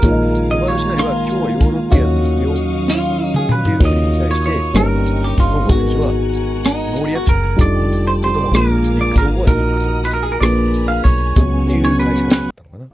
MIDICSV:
0, 0, Header, 1, 7, 480
1, 0, Start_track
1, 0, Key_signature, -6, "minor"
1, 0, Tempo, 630252
1, 13, Time_signature, 6, 3, 24, 8
1, 9525, End_track
2, 0, Start_track
2, 0, Title_t, "String section"
2, 0, Program_c, 0, 48
2, 20, Note_on_c, 0, 82, 55
2, 21, Note_on_c, 0, 77, 59
2, 24, Note_on_c, 0, 80, 55
2, 1444, Note_off_c, 0, 77, 0
2, 1444, Note_off_c, 0, 82, 0
2, 1446, Note_off_c, 0, 80, 0
2, 1458, Note_on_c, 0, 77, 65
2, 1461, Note_on_c, 0, 75, 53
2, 1461, Note_on_c, 0, 87, 59
2, 1464, Note_on_c, 0, 85, 51
2, 2883, Note_off_c, 0, 77, 0
2, 2885, Note_off_c, 0, 75, 0
2, 2885, Note_off_c, 0, 87, 0
2, 2886, Note_off_c, 0, 85, 0
2, 2896, Note_on_c, 0, 87, 63
2, 2902, Note_on_c, 0, 75, 50
2, 2902, Note_on_c, 0, 77, 48
2, 2904, Note_on_c, 0, 85, 49
2, 3609, Note_off_c, 0, 87, 0
2, 3612, Note_off_c, 0, 75, 0
2, 3612, Note_off_c, 0, 77, 0
2, 3613, Note_off_c, 0, 85, 0
2, 3629, Note_on_c, 0, 82, 51
2, 3632, Note_on_c, 0, 85, 65
2, 3633, Note_on_c, 0, 79, 50
2, 3634, Note_on_c, 0, 75, 62
2, 4336, Note_off_c, 0, 82, 0
2, 4337, Note_off_c, 0, 85, 0
2, 4338, Note_off_c, 0, 75, 0
2, 4338, Note_off_c, 0, 79, 0
2, 4349, Note_on_c, 0, 80, 57
2, 4354, Note_on_c, 0, 78, 62
2, 4355, Note_on_c, 0, 82, 51
2, 5768, Note_off_c, 0, 80, 0
2, 5769, Note_on_c, 0, 86, 60
2, 5771, Note_off_c, 0, 78, 0
2, 5772, Note_off_c, 0, 82, 0
2, 5779, Note_on_c, 0, 74, 56
2, 5779, Note_on_c, 0, 81, 51
2, 5781, Note_on_c, 0, 79, 51
2, 6490, Note_off_c, 0, 81, 0
2, 6491, Note_off_c, 0, 74, 0
2, 6492, Note_off_c, 0, 79, 0
2, 6505, Note_on_c, 0, 82, 58
2, 6510, Note_on_c, 0, 80, 61
2, 6512, Note_on_c, 0, 77, 61
2, 7198, Note_off_c, 0, 86, 0
2, 7216, Note_off_c, 0, 80, 0
2, 7216, Note_on_c, 0, 75, 60
2, 7217, Note_off_c, 0, 77, 0
2, 7222, Note_on_c, 0, 87, 62
2, 7224, Note_on_c, 0, 78, 53
2, 7926, Note_off_c, 0, 82, 0
2, 7929, Note_off_c, 0, 75, 0
2, 7932, Note_off_c, 0, 87, 0
2, 7932, Note_on_c, 0, 83, 51
2, 7933, Note_off_c, 0, 78, 0
2, 7933, Note_on_c, 0, 80, 64
2, 7939, Note_on_c, 0, 82, 55
2, 8647, Note_off_c, 0, 83, 0
2, 8650, Note_off_c, 0, 82, 0
2, 8650, Note_on_c, 0, 85, 66
2, 8653, Note_on_c, 0, 78, 59
2, 9525, Note_off_c, 0, 78, 0
2, 9525, Note_off_c, 0, 80, 0
2, 9525, Note_off_c, 0, 85, 0
2, 9525, End_track
3, 0, Start_track
3, 0, Title_t, "Clean electric guitar"
3, 0, Program_c, 1, 27
3, 0, Note_on_c, 1, 70, 82
3, 385, Note_off_c, 1, 70, 0
3, 388, Note_on_c, 1, 75, 83
3, 504, Note_off_c, 1, 75, 0
3, 520, Note_on_c, 1, 73, 76
3, 751, Note_on_c, 1, 65, 73
3, 754, Note_off_c, 1, 73, 0
3, 1460, Note_on_c, 1, 66, 72
3, 1485, Note_off_c, 1, 65, 0
3, 2207, Note_on_c, 1, 65, 70
3, 2388, Note_off_c, 1, 66, 0
3, 2528, Note_off_c, 1, 65, 0
3, 2560, Note_on_c, 1, 68, 64
3, 2671, Note_off_c, 1, 68, 0
3, 2679, Note_on_c, 1, 71, 68
3, 2891, Note_off_c, 1, 71, 0
3, 2934, Note_on_c, 1, 75, 87
3, 3251, Note_off_c, 1, 75, 0
3, 3281, Note_on_c, 1, 73, 67
3, 3386, Note_off_c, 1, 73, 0
3, 3395, Note_on_c, 1, 73, 72
3, 3627, Note_off_c, 1, 73, 0
3, 3630, Note_on_c, 1, 70, 68
3, 3994, Note_off_c, 1, 70, 0
3, 3994, Note_on_c, 1, 67, 63
3, 4109, Note_off_c, 1, 67, 0
3, 4112, Note_on_c, 1, 65, 65
3, 4342, Note_off_c, 1, 65, 0
3, 4345, Note_on_c, 1, 66, 77
3, 5073, Note_on_c, 1, 63, 73
3, 5083, Note_off_c, 1, 66, 0
3, 5435, Note_off_c, 1, 63, 0
3, 5449, Note_on_c, 1, 66, 72
3, 5545, Note_off_c, 1, 66, 0
3, 5552, Note_on_c, 1, 70, 77
3, 5791, Note_off_c, 1, 70, 0
3, 5796, Note_on_c, 1, 74, 89
3, 6146, Note_off_c, 1, 74, 0
3, 6149, Note_on_c, 1, 72, 77
3, 6187, Note_off_c, 1, 72, 0
3, 6275, Note_on_c, 1, 72, 82
3, 6490, Note_off_c, 1, 72, 0
3, 6518, Note_on_c, 1, 70, 82
3, 6858, Note_off_c, 1, 70, 0
3, 6861, Note_on_c, 1, 74, 73
3, 6982, Note_off_c, 1, 74, 0
3, 6989, Note_on_c, 1, 70, 84
3, 7052, Note_off_c, 1, 70, 0
3, 7217, Note_on_c, 1, 70, 92
3, 7651, Note_off_c, 1, 70, 0
3, 7654, Note_on_c, 1, 71, 66
3, 7716, Note_off_c, 1, 71, 0
3, 7719, Note_on_c, 1, 70, 70
3, 7790, Note_on_c, 1, 68, 70
3, 7793, Note_off_c, 1, 70, 0
3, 7859, Note_on_c, 1, 70, 67
3, 7863, Note_off_c, 1, 68, 0
3, 7922, Note_off_c, 1, 70, 0
3, 7925, Note_on_c, 1, 74, 83
3, 8265, Note_off_c, 1, 74, 0
3, 8287, Note_on_c, 1, 77, 73
3, 8404, Note_off_c, 1, 77, 0
3, 8407, Note_on_c, 1, 73, 84
3, 9012, Note_off_c, 1, 73, 0
3, 9022, Note_on_c, 1, 73, 76
3, 9132, Note_off_c, 1, 73, 0
3, 9135, Note_on_c, 1, 71, 76
3, 9369, Note_off_c, 1, 71, 0
3, 9378, Note_on_c, 1, 71, 80
3, 9525, Note_off_c, 1, 71, 0
3, 9525, End_track
4, 0, Start_track
4, 0, Title_t, "Upright piano"
4, 0, Program_c, 2, 0
4, 0, Control_c, 2, 64, 127
4, 18, Note_on_c, 2, 58, 53
4, 19, Note_on_c, 2, 63, 49
4, 23, Control_c, 2, 64, 0
4, 26, Note_on_c, 2, 68, 49
4, 27, Note_on_c, 2, 46, 54
4, 28, Note_on_c, 2, 65, 54
4, 36, Note_on_c, 2, 73, 46
4, 74, Note_off_c, 2, 73, 0
4, 84, Note_on_c, 2, 75, 59
4, 177, Control_c, 2, 64, 127
4, 710, Note_off_c, 2, 46, 0
4, 1429, Note_off_c, 2, 58, 0
4, 1429, Note_off_c, 2, 63, 0
4, 1433, Note_off_c, 2, 68, 0
4, 1434, Note_off_c, 2, 65, 0
4, 1445, Note_on_c, 2, 46, 55
4, 1450, Note_on_c, 2, 63, 51
4, 1452, Note_on_c, 2, 51, 48
4, 1453, Note_on_c, 2, 77, 47
4, 1461, Note_on_c, 2, 54, 51
4, 1462, Note_off_c, 2, 75, 0
4, 1464, Control_c, 2, 64, 0
4, 1464, Note_on_c, 2, 73, 64
4, 1581, Control_c, 2, 64, 127
4, 2144, Note_off_c, 2, 51, 0
4, 2862, Note_off_c, 2, 46, 0
4, 2865, Note_off_c, 2, 63, 0
4, 2866, Note_off_c, 2, 77, 0
4, 2871, Note_off_c, 2, 54, 0
4, 2872, Note_off_c, 2, 73, 0
4, 2890, Note_on_c, 2, 58, 52
4, 2893, Note_on_c, 2, 51, 51
4, 2893, Note_on_c, 2, 66, 47
4, 2894, Note_on_c, 2, 63, 49
4, 2894, Note_on_c, 2, 65, 46
4, 2896, Note_on_c, 2, 73, 58
4, 2906, Control_c, 2, 64, 0
4, 3037, Control_c, 2, 64, 127
4, 3584, Note_off_c, 2, 51, 0
4, 3601, Note_off_c, 2, 58, 0
4, 3602, Note_off_c, 2, 63, 0
4, 3608, Note_on_c, 2, 61, 49
4, 3613, Note_on_c, 2, 58, 46
4, 3614, Note_on_c, 2, 63, 46
4, 3615, Note_off_c, 2, 65, 0
4, 3615, Note_off_c, 2, 66, 0
4, 3616, Note_off_c, 2, 73, 0
4, 3619, Note_on_c, 2, 43, 54
4, 3619, Note_on_c, 2, 67, 47
4, 3621, Note_on_c, 2, 72, 50
4, 3626, Control_c, 2, 64, 0
4, 3667, Note_on_c, 2, 73, 55
4, 3668, Note_off_c, 2, 72, 0
4, 3751, Control_c, 2, 64, 127
4, 4308, Note_off_c, 2, 43, 0
4, 4313, Note_on_c, 2, 56, 53
4, 4318, Note_off_c, 2, 63, 0
4, 4318, Note_on_c, 2, 59, 49
4, 4330, Note_on_c, 2, 63, 50
4, 4331, Note_on_c, 2, 44, 51
4, 4332, Note_off_c, 2, 61, 0
4, 4332, Note_on_c, 2, 66, 51
4, 4335, Note_off_c, 2, 58, 0
4, 4336, Note_on_c, 2, 68, 49
4, 4338, Note_off_c, 2, 67, 0
4, 4347, Control_c, 2, 64, 0
4, 4362, Note_off_c, 2, 73, 0
4, 4385, Note_off_c, 2, 68, 0
4, 4390, Note_on_c, 2, 70, 62
4, 4490, Control_c, 2, 64, 127
4, 5023, Note_off_c, 2, 44, 0
4, 5736, Note_off_c, 2, 56, 0
4, 5739, Note_off_c, 2, 59, 0
4, 5744, Note_off_c, 2, 63, 0
4, 5745, Note_off_c, 2, 66, 0
4, 5761, Note_on_c, 2, 55, 62
4, 5761, Note_on_c, 2, 62, 48
4, 5765, Note_on_c, 2, 63, 53
4, 5768, Note_on_c, 2, 65, 53
4, 5769, Note_on_c, 2, 69, 60
4, 5775, Note_off_c, 2, 70, 0
4, 5787, Control_c, 2, 64, 0
4, 5918, Control_c, 2, 64, 127
4, 6475, Note_off_c, 2, 62, 0
4, 6482, Note_off_c, 2, 65, 0
4, 6487, Note_on_c, 2, 58, 52
4, 6487, Note_on_c, 2, 62, 44
4, 6488, Note_on_c, 2, 56, 51
4, 6489, Note_off_c, 2, 55, 0
4, 6491, Note_off_c, 2, 63, 0
4, 6493, Note_off_c, 2, 69, 0
4, 6493, Note_on_c, 2, 65, 54
4, 6494, Note_on_c, 2, 46, 58
4, 6494, Note_on_c, 2, 70, 58
4, 6507, Control_c, 2, 64, 0
4, 6657, Control_c, 2, 64, 127
4, 7185, Note_off_c, 2, 46, 0
4, 7201, Note_off_c, 2, 70, 0
4, 7204, Note_on_c, 2, 63, 56
4, 7207, Note_on_c, 2, 46, 50
4, 7211, Note_on_c, 2, 66, 53
4, 7212, Note_off_c, 2, 56, 0
4, 7212, Note_off_c, 2, 58, 0
4, 7212, Note_off_c, 2, 62, 0
4, 7213, Note_on_c, 2, 70, 63
4, 7215, Note_off_c, 2, 65, 0
4, 7227, Control_c, 2, 64, 0
4, 7340, Control_c, 2, 64, 127
4, 7901, Note_off_c, 2, 46, 0
4, 7929, Note_on_c, 2, 58, 52
4, 7930, Note_off_c, 2, 63, 0
4, 7932, Note_on_c, 2, 62, 43
4, 7934, Note_off_c, 2, 66, 0
4, 7934, Note_off_c, 2, 70, 0
4, 7935, Note_on_c, 2, 65, 46
4, 7937, Note_on_c, 2, 46, 55
4, 7938, Note_on_c, 2, 71, 54
4, 7941, Note_on_c, 2, 68, 47
4, 7945, Control_c, 2, 64, 0
4, 8091, Control_c, 2, 64, 127
4, 8626, Note_off_c, 2, 46, 0
4, 8651, Note_off_c, 2, 68, 0
4, 8652, Note_off_c, 2, 58, 0
4, 8654, Note_off_c, 2, 62, 0
4, 8654, Note_on_c, 2, 61, 50
4, 8655, Note_off_c, 2, 65, 0
4, 8655, Note_on_c, 2, 59, 55
4, 8657, Note_off_c, 2, 71, 0
4, 8660, Note_on_c, 2, 49, 57
4, 8662, Note_on_c, 2, 66, 51
4, 8663, Note_on_c, 2, 68, 47
4, 8665, Control_c, 2, 64, 0
4, 8668, Note_on_c, 2, 73, 58
4, 8786, Control_c, 2, 64, 127
4, 9347, Note_off_c, 2, 49, 0
4, 9525, Note_off_c, 2, 59, 0
4, 9525, Note_off_c, 2, 61, 0
4, 9525, Note_off_c, 2, 66, 0
4, 9525, Note_off_c, 2, 68, 0
4, 9525, Note_off_c, 2, 73, 0
4, 9525, End_track
5, 0, Start_track
5, 0, Title_t, "Tonewheel organ"
5, 0, Program_c, 3, 16
5, 0, Note_on_c, 3, 51, 52
5, 17, Note_on_c, 3, 77, 61
5, 24, Note_on_c, 3, 56, 51
5, 27, Note_on_c, 3, 58, 53
5, 1446, Note_off_c, 3, 56, 0
5, 1447, Note_off_c, 3, 58, 0
5, 1457, Note_on_c, 3, 54, 54
5, 1463, Note_on_c, 3, 61, 53
5, 2869, Note_off_c, 3, 77, 0
5, 2872, Note_off_c, 3, 51, 0
5, 2883, Note_off_c, 3, 54, 0
5, 2886, Note_off_c, 3, 61, 0
5, 8652, Note_on_c, 3, 61, 53
5, 8654, Note_on_c, 3, 59, 54
5, 8655, Note_on_c, 3, 68, 64
5, 8660, Note_on_c, 3, 54, 58
5, 9525, Note_off_c, 3, 54, 0
5, 9525, Note_off_c, 3, 59, 0
5, 9525, Note_off_c, 3, 61, 0
5, 9525, Note_off_c, 3, 68, 0
5, 9525, End_track
6, 0, Start_track
6, 0, Title_t, "Fingered electric bass"
6, 0, Program_c, 4, 33
6, 21, Note_on_c, 4, 34, 84
6, 1218, Note_off_c, 4, 34, 0
6, 1218, Note_on_c, 4, 37, 79
6, 1437, Note_off_c, 4, 37, 0
6, 1464, Note_on_c, 4, 39, 85
6, 2652, Note_off_c, 4, 39, 0
6, 2652, Note_on_c, 4, 37, 67
6, 2875, Note_off_c, 4, 37, 0
6, 2897, Note_on_c, 4, 39, 88
6, 3586, Note_off_c, 4, 39, 0
6, 3610, Note_on_c, 4, 31, 80
6, 4063, Note_off_c, 4, 31, 0
6, 4095, Note_on_c, 4, 31, 67
6, 4316, Note_off_c, 4, 31, 0
6, 4335, Note_on_c, 4, 32, 96
6, 5506, Note_off_c, 4, 32, 0
6, 5539, Note_on_c, 4, 30, 70
6, 5759, Note_off_c, 4, 30, 0
6, 5778, Note_on_c, 4, 29, 84
6, 6467, Note_off_c, 4, 29, 0
6, 6484, Note_on_c, 4, 34, 78
6, 6940, Note_off_c, 4, 34, 0
6, 6971, Note_on_c, 4, 32, 78
6, 7194, Note_off_c, 4, 32, 0
6, 7211, Note_on_c, 4, 34, 93
6, 7903, Note_off_c, 4, 34, 0
6, 7930, Note_on_c, 4, 34, 70
6, 8382, Note_off_c, 4, 34, 0
6, 8413, Note_on_c, 4, 35, 66
6, 8635, Note_off_c, 4, 35, 0
6, 8653, Note_on_c, 4, 37, 85
6, 9525, Note_off_c, 4, 37, 0
6, 9525, End_track
7, 0, Start_track
7, 0, Title_t, "Drums"
7, 15, Note_on_c, 9, 42, 75
7, 21, Note_on_c, 9, 36, 96
7, 92, Note_off_c, 9, 42, 0
7, 98, Note_off_c, 9, 36, 0
7, 266, Note_on_c, 9, 42, 48
7, 343, Note_off_c, 9, 42, 0
7, 508, Note_on_c, 9, 42, 41
7, 584, Note_off_c, 9, 42, 0
7, 749, Note_on_c, 9, 42, 74
7, 757, Note_on_c, 9, 37, 88
7, 825, Note_off_c, 9, 42, 0
7, 833, Note_off_c, 9, 37, 0
7, 985, Note_on_c, 9, 42, 60
7, 1061, Note_off_c, 9, 42, 0
7, 1224, Note_on_c, 9, 36, 73
7, 1231, Note_on_c, 9, 42, 39
7, 1300, Note_off_c, 9, 36, 0
7, 1307, Note_off_c, 9, 42, 0
7, 1464, Note_on_c, 9, 36, 91
7, 1467, Note_on_c, 9, 42, 83
7, 1540, Note_off_c, 9, 36, 0
7, 1543, Note_off_c, 9, 42, 0
7, 1716, Note_on_c, 9, 42, 44
7, 1792, Note_off_c, 9, 42, 0
7, 1947, Note_on_c, 9, 42, 41
7, 2023, Note_off_c, 9, 42, 0
7, 2195, Note_on_c, 9, 38, 43
7, 2271, Note_off_c, 9, 38, 0
7, 2545, Note_on_c, 9, 47, 51
7, 2621, Note_off_c, 9, 47, 0
7, 2658, Note_on_c, 9, 45, 67
7, 2734, Note_off_c, 9, 45, 0
7, 2782, Note_on_c, 9, 43, 71
7, 2858, Note_off_c, 9, 43, 0
7, 2896, Note_on_c, 9, 49, 79
7, 2899, Note_on_c, 9, 36, 94
7, 2972, Note_off_c, 9, 49, 0
7, 2975, Note_off_c, 9, 36, 0
7, 3150, Note_on_c, 9, 42, 46
7, 3226, Note_off_c, 9, 42, 0
7, 3382, Note_on_c, 9, 42, 43
7, 3458, Note_off_c, 9, 42, 0
7, 3615, Note_on_c, 9, 42, 74
7, 3623, Note_on_c, 9, 37, 82
7, 3691, Note_off_c, 9, 42, 0
7, 3699, Note_off_c, 9, 37, 0
7, 3856, Note_on_c, 9, 42, 59
7, 3932, Note_off_c, 9, 42, 0
7, 4096, Note_on_c, 9, 36, 73
7, 4096, Note_on_c, 9, 42, 41
7, 4172, Note_off_c, 9, 36, 0
7, 4172, Note_off_c, 9, 42, 0
7, 4335, Note_on_c, 9, 42, 78
7, 4337, Note_on_c, 9, 36, 94
7, 4411, Note_off_c, 9, 42, 0
7, 4413, Note_off_c, 9, 36, 0
7, 4585, Note_on_c, 9, 42, 48
7, 4661, Note_off_c, 9, 42, 0
7, 4826, Note_on_c, 9, 42, 42
7, 4902, Note_off_c, 9, 42, 0
7, 5062, Note_on_c, 9, 42, 75
7, 5070, Note_on_c, 9, 37, 92
7, 5138, Note_off_c, 9, 42, 0
7, 5146, Note_off_c, 9, 37, 0
7, 5302, Note_on_c, 9, 42, 60
7, 5378, Note_off_c, 9, 42, 0
7, 5539, Note_on_c, 9, 36, 74
7, 5548, Note_on_c, 9, 42, 40
7, 5615, Note_off_c, 9, 36, 0
7, 5625, Note_off_c, 9, 42, 0
7, 5780, Note_on_c, 9, 36, 104
7, 5785, Note_on_c, 9, 42, 78
7, 5856, Note_off_c, 9, 36, 0
7, 5861, Note_off_c, 9, 42, 0
7, 6036, Note_on_c, 9, 42, 46
7, 6112, Note_off_c, 9, 42, 0
7, 6265, Note_on_c, 9, 42, 43
7, 6341, Note_off_c, 9, 42, 0
7, 6503, Note_on_c, 9, 42, 77
7, 6510, Note_on_c, 9, 37, 96
7, 6579, Note_off_c, 9, 42, 0
7, 6587, Note_off_c, 9, 37, 0
7, 6734, Note_on_c, 9, 42, 59
7, 6810, Note_off_c, 9, 42, 0
7, 6974, Note_on_c, 9, 36, 71
7, 6979, Note_on_c, 9, 42, 36
7, 7050, Note_off_c, 9, 36, 0
7, 7055, Note_off_c, 9, 42, 0
7, 7214, Note_on_c, 9, 36, 99
7, 7218, Note_on_c, 9, 42, 76
7, 7290, Note_off_c, 9, 36, 0
7, 7294, Note_off_c, 9, 42, 0
7, 7464, Note_on_c, 9, 42, 45
7, 7540, Note_off_c, 9, 42, 0
7, 7700, Note_on_c, 9, 42, 44
7, 7776, Note_off_c, 9, 42, 0
7, 7938, Note_on_c, 9, 42, 72
7, 7946, Note_on_c, 9, 37, 92
7, 8014, Note_off_c, 9, 42, 0
7, 8022, Note_off_c, 9, 37, 0
7, 8178, Note_on_c, 9, 42, 58
7, 8254, Note_off_c, 9, 42, 0
7, 8416, Note_on_c, 9, 36, 65
7, 8423, Note_on_c, 9, 42, 37
7, 8492, Note_off_c, 9, 36, 0
7, 8500, Note_off_c, 9, 42, 0
7, 8652, Note_on_c, 9, 42, 81
7, 8655, Note_on_c, 9, 36, 96
7, 8729, Note_off_c, 9, 42, 0
7, 8731, Note_off_c, 9, 36, 0
7, 8908, Note_on_c, 9, 42, 42
7, 8984, Note_off_c, 9, 42, 0
7, 9136, Note_on_c, 9, 42, 44
7, 9212, Note_off_c, 9, 42, 0
7, 9371, Note_on_c, 9, 42, 77
7, 9379, Note_on_c, 9, 38, 96
7, 9447, Note_off_c, 9, 42, 0
7, 9455, Note_off_c, 9, 38, 0
7, 9525, End_track
0, 0, End_of_file